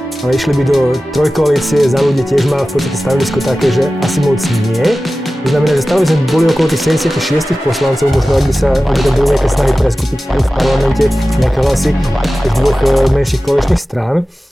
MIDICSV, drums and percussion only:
0, 0, Header, 1, 2, 480
1, 0, Start_track
1, 0, Tempo, 410959
1, 1820, Time_signature, 4, 2, 24, 8
1, 16096, End_track
2, 0, Start_track
2, 0, Title_t, "Drums"
2, 140, Note_on_c, 9, 42, 45
2, 140, Note_on_c, 9, 82, 69
2, 180, Note_off_c, 9, 42, 0
2, 180, Note_on_c, 9, 42, 58
2, 220, Note_off_c, 9, 42, 0
2, 220, Note_on_c, 9, 42, 72
2, 257, Note_off_c, 9, 82, 0
2, 337, Note_off_c, 9, 42, 0
2, 380, Note_on_c, 9, 42, 70
2, 497, Note_off_c, 9, 42, 0
2, 620, Note_on_c, 9, 42, 48
2, 737, Note_off_c, 9, 42, 0
2, 860, Note_on_c, 9, 42, 68
2, 977, Note_off_c, 9, 42, 0
2, 1100, Note_on_c, 9, 42, 49
2, 1217, Note_off_c, 9, 42, 0
2, 1340, Note_on_c, 9, 42, 71
2, 1457, Note_off_c, 9, 42, 0
2, 1461, Note_on_c, 9, 82, 68
2, 1577, Note_off_c, 9, 82, 0
2, 1580, Note_on_c, 9, 42, 48
2, 1697, Note_off_c, 9, 42, 0
2, 1701, Note_on_c, 9, 42, 33
2, 1701, Note_on_c, 9, 82, 44
2, 1818, Note_off_c, 9, 42, 0
2, 1818, Note_off_c, 9, 82, 0
2, 1820, Note_on_c, 9, 38, 46
2, 1820, Note_on_c, 9, 42, 77
2, 1937, Note_off_c, 9, 38, 0
2, 1937, Note_off_c, 9, 42, 0
2, 2060, Note_on_c, 9, 42, 48
2, 2100, Note_off_c, 9, 42, 0
2, 2100, Note_on_c, 9, 42, 63
2, 2140, Note_off_c, 9, 42, 0
2, 2140, Note_on_c, 9, 42, 80
2, 2257, Note_off_c, 9, 42, 0
2, 2300, Note_on_c, 9, 38, 45
2, 2300, Note_on_c, 9, 42, 73
2, 2416, Note_off_c, 9, 38, 0
2, 2416, Note_off_c, 9, 42, 0
2, 2540, Note_on_c, 9, 42, 53
2, 2656, Note_off_c, 9, 42, 0
2, 2780, Note_on_c, 9, 38, 49
2, 2780, Note_on_c, 9, 42, 75
2, 2896, Note_off_c, 9, 38, 0
2, 2896, Note_off_c, 9, 42, 0
2, 2900, Note_on_c, 9, 82, 52
2, 3017, Note_off_c, 9, 82, 0
2, 3019, Note_on_c, 9, 42, 51
2, 3136, Note_off_c, 9, 42, 0
2, 3140, Note_on_c, 9, 82, 77
2, 3257, Note_off_c, 9, 82, 0
2, 3259, Note_on_c, 9, 38, 55
2, 3259, Note_on_c, 9, 42, 77
2, 3376, Note_off_c, 9, 38, 0
2, 3376, Note_off_c, 9, 42, 0
2, 3499, Note_on_c, 9, 42, 52
2, 3499, Note_on_c, 9, 82, 50
2, 3616, Note_off_c, 9, 42, 0
2, 3616, Note_off_c, 9, 82, 0
2, 3620, Note_on_c, 9, 42, 35
2, 3620, Note_on_c, 9, 82, 48
2, 3737, Note_off_c, 9, 42, 0
2, 3737, Note_off_c, 9, 82, 0
2, 3739, Note_on_c, 9, 38, 57
2, 3739, Note_on_c, 9, 42, 77
2, 3856, Note_off_c, 9, 38, 0
2, 3856, Note_off_c, 9, 42, 0
2, 3979, Note_on_c, 9, 42, 49
2, 3979, Note_on_c, 9, 82, 75
2, 4020, Note_off_c, 9, 42, 0
2, 4020, Note_on_c, 9, 42, 66
2, 4060, Note_off_c, 9, 42, 0
2, 4060, Note_on_c, 9, 42, 77
2, 4096, Note_off_c, 9, 82, 0
2, 4176, Note_off_c, 9, 42, 0
2, 4220, Note_on_c, 9, 38, 59
2, 4220, Note_on_c, 9, 42, 80
2, 4337, Note_off_c, 9, 38, 0
2, 4337, Note_off_c, 9, 42, 0
2, 4460, Note_on_c, 9, 42, 54
2, 4577, Note_off_c, 9, 42, 0
2, 4700, Note_on_c, 9, 38, 64
2, 4700, Note_on_c, 9, 42, 78
2, 4817, Note_off_c, 9, 38, 0
2, 4817, Note_off_c, 9, 42, 0
2, 4940, Note_on_c, 9, 42, 52
2, 5057, Note_off_c, 9, 42, 0
2, 5180, Note_on_c, 9, 38, 67
2, 5180, Note_on_c, 9, 42, 85
2, 5297, Note_off_c, 9, 38, 0
2, 5297, Note_off_c, 9, 42, 0
2, 5300, Note_on_c, 9, 82, 71
2, 5417, Note_off_c, 9, 82, 0
2, 5420, Note_on_c, 9, 42, 51
2, 5536, Note_off_c, 9, 42, 0
2, 5541, Note_on_c, 9, 42, 36
2, 5541, Note_on_c, 9, 82, 48
2, 5657, Note_off_c, 9, 42, 0
2, 5657, Note_off_c, 9, 82, 0
2, 5659, Note_on_c, 9, 38, 68
2, 5659, Note_on_c, 9, 42, 77
2, 5776, Note_off_c, 9, 38, 0
2, 5776, Note_off_c, 9, 42, 0
2, 5900, Note_on_c, 9, 38, 73
2, 5900, Note_on_c, 9, 42, 49
2, 5940, Note_off_c, 9, 42, 0
2, 5940, Note_on_c, 9, 42, 64
2, 5979, Note_off_c, 9, 42, 0
2, 5979, Note_on_c, 9, 42, 80
2, 6016, Note_off_c, 9, 38, 0
2, 6096, Note_off_c, 9, 42, 0
2, 6139, Note_on_c, 9, 38, 71
2, 6139, Note_on_c, 9, 42, 75
2, 6256, Note_off_c, 9, 38, 0
2, 6256, Note_off_c, 9, 42, 0
2, 6380, Note_on_c, 9, 38, 79
2, 6380, Note_on_c, 9, 42, 54
2, 6496, Note_off_c, 9, 38, 0
2, 6496, Note_off_c, 9, 42, 0
2, 6620, Note_on_c, 9, 38, 79
2, 6620, Note_on_c, 9, 42, 77
2, 6737, Note_off_c, 9, 38, 0
2, 6737, Note_off_c, 9, 42, 0
2, 6740, Note_on_c, 9, 82, 51
2, 6857, Note_off_c, 9, 82, 0
2, 6860, Note_on_c, 9, 38, 82
2, 6860, Note_on_c, 9, 42, 55
2, 6976, Note_off_c, 9, 38, 0
2, 6976, Note_off_c, 9, 42, 0
2, 6980, Note_on_c, 9, 82, 76
2, 7097, Note_off_c, 9, 82, 0
2, 7100, Note_on_c, 9, 38, 86
2, 7100, Note_on_c, 9, 42, 81
2, 7216, Note_off_c, 9, 38, 0
2, 7216, Note_off_c, 9, 42, 0
2, 7340, Note_on_c, 9, 38, 87
2, 7340, Note_on_c, 9, 42, 54
2, 7340, Note_on_c, 9, 82, 48
2, 7456, Note_off_c, 9, 38, 0
2, 7456, Note_off_c, 9, 42, 0
2, 7456, Note_off_c, 9, 82, 0
2, 7460, Note_on_c, 9, 42, 36
2, 7460, Note_on_c, 9, 82, 46
2, 7577, Note_off_c, 9, 42, 0
2, 7577, Note_off_c, 9, 82, 0
2, 7580, Note_on_c, 9, 38, 91
2, 7580, Note_on_c, 9, 42, 77
2, 7696, Note_off_c, 9, 38, 0
2, 7696, Note_off_c, 9, 42, 0
2, 7701, Note_on_c, 9, 38, 79
2, 7817, Note_off_c, 9, 38, 0
2, 7820, Note_on_c, 9, 38, 97
2, 7820, Note_on_c, 9, 42, 48
2, 7820, Note_on_c, 9, 82, 79
2, 7860, Note_off_c, 9, 42, 0
2, 7860, Note_on_c, 9, 42, 64
2, 7900, Note_off_c, 9, 42, 0
2, 7900, Note_on_c, 9, 42, 78
2, 7936, Note_off_c, 9, 38, 0
2, 7936, Note_off_c, 9, 82, 0
2, 7941, Note_on_c, 9, 38, 83
2, 8017, Note_off_c, 9, 42, 0
2, 8057, Note_off_c, 9, 38, 0
2, 8060, Note_on_c, 9, 38, 93
2, 8060, Note_on_c, 9, 42, 75
2, 8176, Note_off_c, 9, 38, 0
2, 8176, Note_off_c, 9, 42, 0
2, 8181, Note_on_c, 9, 38, 88
2, 8298, Note_off_c, 9, 38, 0
2, 8300, Note_on_c, 9, 38, 98
2, 8300, Note_on_c, 9, 42, 50
2, 8417, Note_off_c, 9, 38, 0
2, 8417, Note_off_c, 9, 42, 0
2, 8421, Note_on_c, 9, 38, 87
2, 8538, Note_off_c, 9, 38, 0
2, 9020, Note_on_c, 9, 38, 64
2, 9137, Note_off_c, 9, 38, 0
2, 9141, Note_on_c, 9, 48, 60
2, 9257, Note_off_c, 9, 48, 0
2, 9260, Note_on_c, 9, 47, 84
2, 9377, Note_off_c, 9, 47, 0
2, 9381, Note_on_c, 9, 45, 83
2, 9498, Note_off_c, 9, 45, 0
2, 9500, Note_on_c, 9, 36, 119
2, 9500, Note_on_c, 9, 42, 83
2, 9500, Note_on_c, 9, 49, 104
2, 9616, Note_off_c, 9, 36, 0
2, 9617, Note_off_c, 9, 42, 0
2, 9617, Note_off_c, 9, 49, 0
2, 9740, Note_on_c, 9, 36, 62
2, 9740, Note_on_c, 9, 42, 50
2, 9780, Note_off_c, 9, 42, 0
2, 9780, Note_on_c, 9, 42, 68
2, 9820, Note_off_c, 9, 42, 0
2, 9820, Note_on_c, 9, 42, 85
2, 9856, Note_off_c, 9, 36, 0
2, 9937, Note_off_c, 9, 42, 0
2, 9980, Note_on_c, 9, 42, 85
2, 10097, Note_off_c, 9, 42, 0
2, 10220, Note_on_c, 9, 42, 55
2, 10337, Note_off_c, 9, 42, 0
2, 10460, Note_on_c, 9, 38, 117
2, 10460, Note_on_c, 9, 42, 82
2, 10577, Note_off_c, 9, 38, 0
2, 10577, Note_off_c, 9, 42, 0
2, 10581, Note_on_c, 9, 82, 55
2, 10698, Note_off_c, 9, 82, 0
2, 10700, Note_on_c, 9, 42, 55
2, 10817, Note_off_c, 9, 42, 0
2, 10821, Note_on_c, 9, 82, 79
2, 10937, Note_off_c, 9, 82, 0
2, 10939, Note_on_c, 9, 42, 86
2, 11056, Note_off_c, 9, 42, 0
2, 11180, Note_on_c, 9, 42, 54
2, 11180, Note_on_c, 9, 82, 52
2, 11296, Note_off_c, 9, 42, 0
2, 11296, Note_off_c, 9, 82, 0
2, 11301, Note_on_c, 9, 42, 37
2, 11301, Note_on_c, 9, 82, 51
2, 11417, Note_off_c, 9, 42, 0
2, 11417, Note_off_c, 9, 82, 0
2, 11420, Note_on_c, 9, 36, 122
2, 11420, Note_on_c, 9, 42, 82
2, 11536, Note_off_c, 9, 36, 0
2, 11536, Note_off_c, 9, 42, 0
2, 11660, Note_on_c, 9, 36, 65
2, 11660, Note_on_c, 9, 42, 52
2, 11660, Note_on_c, 9, 82, 77
2, 11700, Note_off_c, 9, 42, 0
2, 11700, Note_on_c, 9, 42, 70
2, 11740, Note_off_c, 9, 42, 0
2, 11740, Note_on_c, 9, 42, 87
2, 11776, Note_off_c, 9, 36, 0
2, 11776, Note_off_c, 9, 82, 0
2, 11856, Note_off_c, 9, 42, 0
2, 11900, Note_on_c, 9, 42, 85
2, 12016, Note_off_c, 9, 42, 0
2, 12139, Note_on_c, 9, 36, 110
2, 12139, Note_on_c, 9, 42, 57
2, 12256, Note_off_c, 9, 36, 0
2, 12256, Note_off_c, 9, 42, 0
2, 12380, Note_on_c, 9, 38, 127
2, 12380, Note_on_c, 9, 42, 81
2, 12497, Note_off_c, 9, 38, 0
2, 12497, Note_off_c, 9, 42, 0
2, 12620, Note_on_c, 9, 42, 53
2, 12737, Note_off_c, 9, 42, 0
2, 12860, Note_on_c, 9, 42, 82
2, 12976, Note_off_c, 9, 42, 0
2, 12981, Note_on_c, 9, 82, 75
2, 13097, Note_off_c, 9, 82, 0
2, 13100, Note_on_c, 9, 42, 54
2, 13217, Note_off_c, 9, 42, 0
2, 13221, Note_on_c, 9, 42, 37
2, 13221, Note_on_c, 9, 82, 50
2, 13338, Note_off_c, 9, 42, 0
2, 13338, Note_off_c, 9, 82, 0
2, 13340, Note_on_c, 9, 36, 122
2, 13340, Note_on_c, 9, 42, 80
2, 13456, Note_off_c, 9, 36, 0
2, 13457, Note_off_c, 9, 42, 0
2, 13580, Note_on_c, 9, 36, 64
2, 13580, Note_on_c, 9, 42, 51
2, 13620, Note_off_c, 9, 42, 0
2, 13620, Note_on_c, 9, 42, 68
2, 13660, Note_off_c, 9, 42, 0
2, 13660, Note_on_c, 9, 42, 81
2, 13696, Note_off_c, 9, 36, 0
2, 13777, Note_off_c, 9, 42, 0
2, 13820, Note_on_c, 9, 42, 79
2, 13937, Note_off_c, 9, 42, 0
2, 14060, Note_on_c, 9, 42, 53
2, 14177, Note_off_c, 9, 42, 0
2, 14300, Note_on_c, 9, 38, 121
2, 14300, Note_on_c, 9, 42, 80
2, 14417, Note_off_c, 9, 38, 0
2, 14417, Note_off_c, 9, 42, 0
2, 14421, Note_on_c, 9, 82, 52
2, 14538, Note_off_c, 9, 82, 0
2, 14540, Note_on_c, 9, 42, 54
2, 14657, Note_off_c, 9, 42, 0
2, 14661, Note_on_c, 9, 82, 73
2, 14778, Note_off_c, 9, 82, 0
2, 14780, Note_on_c, 9, 42, 85
2, 14897, Note_off_c, 9, 42, 0
2, 15020, Note_on_c, 9, 42, 53
2, 15020, Note_on_c, 9, 82, 51
2, 15137, Note_off_c, 9, 42, 0
2, 15137, Note_off_c, 9, 82, 0
2, 15141, Note_on_c, 9, 42, 36
2, 15141, Note_on_c, 9, 82, 50
2, 15258, Note_off_c, 9, 42, 0
2, 15258, Note_off_c, 9, 82, 0
2, 15260, Note_on_c, 9, 36, 127
2, 15260, Note_on_c, 9, 42, 76
2, 15376, Note_off_c, 9, 36, 0
2, 15377, Note_off_c, 9, 42, 0
2, 15500, Note_on_c, 9, 36, 64
2, 15500, Note_on_c, 9, 42, 48
2, 15500, Note_on_c, 9, 82, 78
2, 15540, Note_off_c, 9, 42, 0
2, 15540, Note_on_c, 9, 42, 64
2, 15580, Note_off_c, 9, 42, 0
2, 15580, Note_on_c, 9, 42, 79
2, 15616, Note_off_c, 9, 36, 0
2, 15617, Note_off_c, 9, 82, 0
2, 15697, Note_off_c, 9, 42, 0
2, 15740, Note_on_c, 9, 42, 77
2, 15857, Note_off_c, 9, 42, 0
2, 15980, Note_on_c, 9, 36, 107
2, 15980, Note_on_c, 9, 42, 52
2, 16096, Note_off_c, 9, 36, 0
2, 16096, Note_off_c, 9, 42, 0
2, 16096, End_track
0, 0, End_of_file